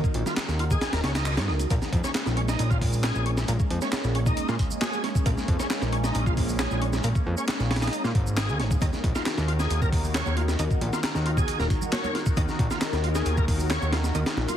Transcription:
Already playing: D#3 D#4 F#4 A#4
0.04 kick, shaker
0.14 A#1, closed hi-hat, muted conga
0.26 F4, snare, high conga, low conga, shaker
0.37 snare, clap, closed hi-hat, shaker
0.49 D#2, snare, shaker
0.59 F4, closed hi-hat
0.71 G#4, kick, muted conga, high conga, shaker
0.81 snare, closed hi-hat, shaker
0.93 D#1 A#4, snare, closed hi-hat, shaker
1.04 C#2 C#4, snare, closed hi-hat, muted conga, high conga
1.15 D#4, snare, closed hi-hat, low conga, shaker
1.26 D#5, clap, closed hi-hat, shaker
1.37 G#2 C#4, snare, closed hi-hat, high conga, low conga, shaker
1.48 C#2 D#4, snare
1.60 closed hi-hat, muted conga, shaker
1.70 A#1 G#3 A#3 C#4, kick, closed hi-hat, shaker
1.82 snare, shaker
1.93 F2, kick, closed hi-hat
2.04 C#4, snare, shaker
2.15 snare, clap, closed hi-hat, shaker
2.26 A#1, snare, shaker
2.37 C#4, closed hi-hat
2.48 D#4, snare, shaker
2.59 A#1, closed hi-hat, shaker
2.70 F4, kick, shaker
2.81 kick, open hi-hat
2.93 shaker
3.04 G#4, snare, clap, closed hi-hat, shaker
3.15 A#1, shaker
3.26 C#4, closed hi-hat
3.37 snare, shaker
3.48 A#1 A#3, closed hi-hat, shaker
3.59 kick, shaker
3.71 F2, closed hi-hat
3.82 C#4, snare, shaker
3.92 snare, clap, closed hi-hat, shaker
4.04 A#1, snare, shaker
4.15 C#4, closed hi-hat
4.26 D#4, kick, shaker
4.37 closed hi-hat, shaker
4.49 A#2 F4, snare, shaker
4.59 kick, closed hi-hat
4.71 shaker
4.82 G#4, snare, clap, closed hi-hat, shaker
4.93 shaker
5.04 C#4, snare, closed hi-hat
5.15 kick, shaker
5.26 A#1 A#3, kick, closed hi-hat, shaker
5.38 snare, shaker
5.48 F2, kick, closed hi-hat
5.60 C#4, snare, shaker
5.70 snare, clap, closed hi-hat, shaker
5.82 A#1, snare, shaker
5.93 C#4, closed hi-hat
6.04 D#4, snare, shaker
6.15 A#1, closed hi-hat, shaker
6.26 F4, kick, shaker
6.37 kick, open hi-hat
6.49 shaker
6.59 G#4, snare, clap, closed hi-hat, shaker
6.71 A#1, shaker
6.82 C#4, closed hi-hat
6.93 snare, shaker
7.04 A#1 A#3, closed hi-hat, shaker
7.15 kick, shaker
7.26 F2
7.37 C#4, shaker
7.48 snare, clap, closed hi-hat, shaker
7.60 A#1, snare, shaker
7.71 C#4, snare, closed hi-hat
7.76 snare, closed hi-hat
7.82 D#4, snare, closed hi-hat, shaker
7.88 snare, closed hi-hat
7.93 closed hi-hat, shaker
8.04 A#2 F4, snare, shaker
8.15 G#1, kick, closed hi-hat
8.27 shaker
8.37 G#4, snare, clap, closed hi-hat, shaker
8.49 D#2, shaker
8.59 G#1 C#4, snare, closed hi-hat
8.71 kick, shaker
8.81 D#2 D#3 D#4 F#4 A#4, kick, closed hi-hat, high conga, shaker
8.93 snare, shaker
9.04 A#1, kick, closed hi-hat, muted conga
9.15 F4, snare, high conga, shaker
9.26 snare, clap, closed hi-hat, shaker
9.37 D#2, snare, shaker
9.48 F4, closed hi-hat
9.59 G#4, snare, muted conga, high conga, shaker
9.70 D#2, closed hi-hat, shaker
9.82 A#4, kick, muted conga, low conga, shaker
9.93 kick, open hi-hat, high conga
10.04 shaker
10.15 C#5, snare, clap, closed hi-hat, shaker
10.26 D#2, high conga, shaker
10.37 F4, closed hi-hat
10.48 snare, muted conga, shaker
10.59 D#2 D#4, closed hi-hat, high conga, shaker
10.71 kick, shaker
10.81 A#1, closed hi-hat, muted conga
10.93 F4, snare, high conga, shaker
11.04 snare, clap, closed hi-hat, shaker
11.15 D#2, snare, shaker
11.26 F4, closed hi-hat
11.37 G#4, kick, high conga, shaker
11.48 closed hi-hat, shaker
11.59 D#1 A#4, snare, shaker
11.70 kick, closed hi-hat, muted conga, high conga
11.81 low conga, shaker
11.93 C#5, snare, clap, closed hi-hat, shaker
12.04 high conga, low conga, shaker
12.15 F4, snare, closed hi-hat
12.26 kick, muted conga, shaker
12.37 D#2 D#4, kick, closed hi-hat, high conga, shaker
12.48 snare, shaker
12.59 A#1, kick, closed hi-hat, muted conga
12.71 F4, snare, high conga, shaker
12.81 snare, clap, closed hi-hat, shaker
12.93 D#2, snare, shaker
13.04 F4, closed hi-hat
13.15 G#4, snare, muted conga, high conga, shaker
13.26 D#2, closed hi-hat, shaker
13.37 A#4, kick, muted conga, low conga, shaker
13.48 kick, open hi-hat, high conga
13.60 shaker
13.70 C#5, snare, clap, closed hi-hat, shaker
13.82 D#2, high conga, shaker
13.93 F4, snare, closed hi-hat
14.04 snare, muted conga, shaker
14.15 D#2 D#4, closed hi-hat, high conga, shaker
14.26 snare, closed hi-hat, shaker
14.37 A#1, snare, muted conga
14.48 F4, closed hi-hat, high conga, low conga, shaker

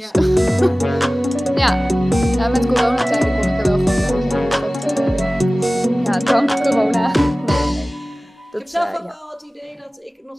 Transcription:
0.15 B1 C#3 F#3 B3 F#4, closed hi-hat
0.36 B1 F#3 A#3 A#4 E5, open hi-hat
0.48 F#2
0.58 F#2 C#3 B3 B4, closed hi-hat
0.80 F#2 C#3 A#3 C#4 A#4, closed hi-hat
1.02 B3 B4 C#5, clap, closed hi-hat
1.24 C#4, closed hi-hat
1.31 D5, closed hi-hat
1.36 D4, closed hi-hat
1.46 B3 C#4 C#5, closed hi-hat
1.57 B1
1.68 F#3 F#5, closed hi-hat
1.90 C#3 F#3 F#4, closed hi-hat
2.12 B1 F#3 A#3 A#4 G5, open hi-hat
2.23 B1
2.34 B3 B4, closed hi-hat
2.55 A#3 C#4 A#4, closed hi-hat
2.77 B3 B4 C#5 F#5, clap, closed hi-hat
2.99 B2 C#4 E5, clap, closed hi-hat
3.07 D5, closed hi-hat
3.11 D4, closed hi-hat
3.21 B1 B3 C#4 C#5, closed hi-hat
3.43 F#3, closed hi-hat
3.65 F#1 C#3 F#3 A#3 F#4, closed hi-hat
3.87 F#1 F#3 A#3 A#4 D5, open hi-hat
3.98 F#1
4.09 A#1 F#2 C#3 A#3 B3 B4, closed hi-hat
4.31 A#1 F#2 C#3 A#3 C#4 A#4, closed hi-hat
4.52 C#4 C#5, clap, closed hi-hat
4.75 C#4, closed hi-hat
4.82 D5, closed hi-hat
4.86 D4, closed hi-hat
4.96 A#3 C#4 C#5, closed hi-hat
5.07 F#1
5.18 F#3 E5, closed hi-hat
5.40 C#3 F#3 F#4, closed hi-hat
5.62 F#3 A#3 A#4 F#5, open hi-hat
5.84 A#3 B3 B4, closed hi-hat
6.06 A#3 C#4 A#4, closed hi-hat
6.13 closed hi-hat
6.21 closed hi-hat
6.28 C#4 C#5 E5, clap, closed hi-hat
6.50 C#4 F#5, clap, closed hi-hat
6.57 D5, closed hi-hat
6.61 D4, closed hi-hat
6.71 A#3 C#4 C#5, closed hi-hat
6.93 F#3 A#5, closed hi-hat
7.15 B1 F#2 D3 F#3 B3 D4 F#4 B5, snare
7.48 B1 F#2 D3 F#3 B3 D4 B5, crash

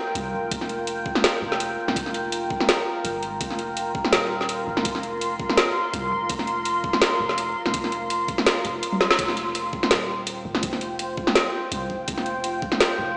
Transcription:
Already playing: F4 A#4 G5
0.15 C2, closed hi-hat
0.33 F1
0.51 F1, kick, closed hi-hat
0.61 snare
0.69 closed hi-hat
0.87 closed hi-hat
1.06 kick
1.15 snare
1.24 snare, closed hi-hat
1.42 F1
1.52 snare
1.60 closed hi-hat
1.88 D#1, snare
1.96 F1, kick, closed hi-hat
2.06 snare
2.14 closed hi-hat
2.32 closed hi-hat
2.50 kick
2.60 snare
2.69 snare, closed hi-hat
3.04 G1, closed hi-hat
3.23 G#1, closed hi-hat
3.41 F1 C6, kick, closed hi-hat
3.50 snare
3.59 closed hi-hat
3.77 closed hi-hat
3.95 kick
4.05 snare
4.13 D#1, snare, closed hi-hat
4.41 snare
4.49 closed hi-hat
4.67 G1
4.77 snare
4.85 F1, kick, closed hi-hat
4.95 snare
5.03 closed hi-hat
5.21 closed hi-hat
5.40 kick
5.50 snare
5.57 snare, closed hi-hat
5.93 C2, closed hi-hat
6.12 F1
6.29 F1, kick, closed hi-hat
6.39 snare
6.47 closed hi-hat
6.65 closed hi-hat
6.84 kick
6.93 snare
7.02 snare, closed hi-hat
7.20 F1
7.29 snare
7.38 closed hi-hat
7.66 D#1, snare
7.74 F1, kick, closed hi-hat
7.84 snare
7.92 closed hi-hat
8.10 closed hi-hat
8.28 kick, closed hi-hat
8.38 snare
8.46 snare, closed hi-hat
8.65 F1, closed hi-hat
8.83 closed hi-hat
8.92 high tom
9.01 snare
9.11 snare
9.19 F1 F4 C5 G5, kick, closed hi-hat
9.28 snare
9.37 closed hi-hat
9.55 closed hi-hat
9.73 kick
9.83 snare
9.91 D#1, snare, closed hi-hat
10.27 closed hi-hat
10.45 G1
10.55 snare
10.63 F1, kick, closed hi-hat
10.73 snare
10.81 closed hi-hat
10.99 closed hi-hat
11.17 kick
11.27 snare
11.35 snare, closed hi-hat
11.72 C2, closed hi-hat
11.90 F1, kick
12.08 F1, kick, closed hi-hat
12.18 snare
12.26 closed hi-hat
12.44 closed hi-hat
12.62 kick
12.72 snare
12.80 snare, closed hi-hat
12.99 F1

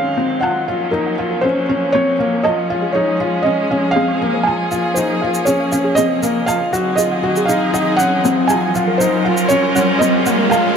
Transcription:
Already playing: D#3 F#3 G#3 C4 C#4 F5
0.17 C4 C6
0.41 F4 F#5, low woodblock
0.67 F3 A#3 C#4 F4 F#5
0.91 D#4 A#4
1.06 F#5
1.18 F4 F#5
1.31 A#4
1.41 C#4 A#4 C5
1.69 C#4 C#6
1.92 C4 C#5
2.19 A#3 F#5
2.43 F4 A#4 D#5, low woodblock
2.57 F#5
2.70 G#3 F4 G#4 F5
2.82 G#4
2.93 D#4 G#4 C#5
3.21 F4 C6
3.42 C#4 D#5
3.71 C#4 F5
3.91 F5
3.96 C4 G#4
4.08 C#6
4.22 A#3
4.33 C5
4.43 F4 G#5, low woodblock
4.71 A#3 F4 F5, riser, shaker
4.94 D#4 C5, shaker
5.22 F4 F5
5.34 shaker
5.45 C#4 G#4 C#5, shaker
5.60 F5
5.72 C#4 F5, shaker
5.84 G#4
5.95 C4 G#4 D#5, shaker
6.23 A#3 F5, shaker
6.46 F4 F5, low woodblock, shaker
6.73 F#3 C4 D#4 F#4 G#4 F#5, shaker
6.96 F4 G#4 D#5, shaker
7.11 F#5
7.23 F#4 F#5
7.36 G#4, shaker
7.45 D#4 G#4 F5, shaker
7.74 D#4 F#5, shaker
7.97 C#4 F#5, shaker
8.25 C4 F#5, shaker
8.47 F4 G#4 G#5, low woodblock, shaker
8.63 F#5
8.74 C#4 F4 A#4 F#5, shaker
8.87 A#4
8.98 D#4 A#4 C5, shaker
9.25 F4 F#5
9.37 shaker
9.48 C#4 C#5, shaker
9.75 C#4 F#5, shaker
9.99 C4 A#4 D#5, shaker
10.13 F#5
10.26 A#3 F#5, shaker
10.38 A#4
10.50 F4 A#4 F5, low woodblock, shaker

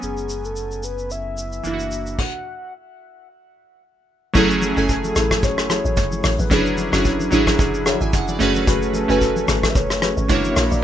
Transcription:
Already playing: F#3 B3 C#4 G#5
0.03 F#1 G#4, shaker
0.17 shaker
0.29 shaker
0.45 A4, shaker
0.56 shaker
0.71 shaker
0.83 B4, shaker
0.98 shaker
1.10 E5, shaker
1.38 shaker
1.52 shaker
1.63 F#1 E3 A#3 D4 E4, shaker
1.74 F#4
1.79 shaker
1.92 shaker
2.06 shaker
2.18 F#5, kick, crash
4.34 F#1 F#3 A3 C#4 E4 G#4 A4 G#5, kick, low conga, shaker
4.50 shaker
4.62 A4, high conga, shaker
4.75 F#1 F#3 A3 C#4 E4 A4 G#5, shaker
4.89 kick, shaker
5.04 high conga, shaker
5.16 A1 E4 G#4 A4, cross-stick, low conga, shaker
5.31 kick, cross-stick, high conga, shaker
5.43 F#1 C#5, kick, shaker
5.58 cross-stick, shaker
5.70 E4 G#4 A4, cross-stick, high conga, shaker
5.85 A1, shaker
5.97 F#1, kick, mid tom, low conga, shaker
6.12 high conga, shaker
6.24 A1 C#5, cross-stick, open hi-hat, low conga, shaker
6.39 A1 B4, high conga, shaker
6.50 F#1 D3 F#3 C#4 D4 E4 F#4 G#4 C#5, kick, hi-hat pedal, low conga, shaker
6.66 shaker
6.78 high conga, shaker
6.92 F#1 F#3 C#4 D4 E4 F#4 G#4 C#5, cross-stick, shaker
7.05 kick, shaker
7.20 high conga, shaker
7.31 G#1 F#3 C#4 D4 E4 F#4 G#4 C#5, low conga, shaker
7.47 kick, cross-stick, high conga, shaker
7.59 F#1, kick, shaker
7.74 shaker
7.86 D4 F#4 G#4 C#5 E5, cross-stick, high conga, shaker
8.01 G#1 G#5, shaker
8.13 F#1 F#5, kick, mid tom, low conga, shaker
8.28 D5, high conga, shaker
8.39 F#1 A3 C#4 F#4 G#4 B4, open hi-hat, low conga, shaker
8.55 high conga, shaker
8.67 F#1 C#4 F#4 G#4 B4, kick, hi-hat pedal, low conga, shaker
8.82 shaker
8.94 A4, high conga, shaker
9.08 F#1 A3 C#4 F#4 B4 G#5, shaker
9.21 kick, shaker
9.36 high conga, shaker
9.48 G#1 C#4 F#4 G#4 B4, cross-stick, low conga, shaker
9.63 kick, cross-stick, high conga, shaker
9.70 E5
9.75 F#1 C#5, kick, shaker
9.90 cross-stick, shaker
10.02 C#4 F#4 G#4 B4, cross-stick, high conga, shaker
10.17 G#1, shaker
10.28 F#1 F#3 G#3 A#3 D4 E4 F#4 C#5, kick, mid tom, low conga, shaker
10.35 A#3
10.44 high conga, shaker
10.56 A#1, cross-stick, open hi-hat, low conga, shaker
10.71 A#1 D5, high conga, shaker

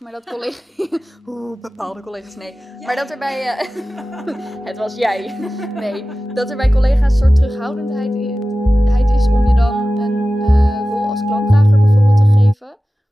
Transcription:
0.13 G#3
0.38 G#4
0.70 F#5
1.00 B4
6.63 G#1
7.23 C#2
7.53 G#5
8.65 G#1
9.46 B1
10.48 C#2
11.49 G#2

